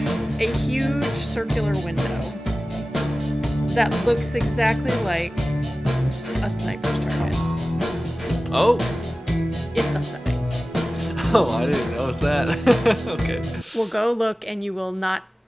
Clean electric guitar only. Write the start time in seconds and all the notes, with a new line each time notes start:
0.07 F2
0.18 D2
0.29 D2
0.53 D2
1.01 A2
1.14 D2
1.49 D3
1.75 D2
1.97 C3
2.22 muted clean electric guitar stroke
2.46 A2
2.82 muted clean electric guitar stroke
2.94 D2
3.43 D2
3.92 F2
4.05 D2
4.17 D2
4.41 D2
4.89 A2
5.02 D2
5.37 D3
5.62 D2
5.85 C3
6.10 muted clean electric guitar stroke
6.35 A2
6.72 muted clean electric guitar stroke
6.84 D2
7.33 E2
7.80 F#2
7.93 E2
8.05 E2
8.29 E2
8.79 B2
8.93 E2
9.28 E3
9.54 E2
9.78 D3
10.01 muted clean electric guitar stroke
10.27 B2
10.63 muted clean electric guitar stroke
10.75 E2
11.24 E2
11.73 F#2
11.85 E2
11.98 E2
12.22 E2
12.71 B2
12.83 E2
13.19 E3
13.44 E2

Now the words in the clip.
a huge circular window that looks exactly like a sniper's target. Oh. It's upsetting. Oh, I didn't even notice that. okay. We'll go look and you will not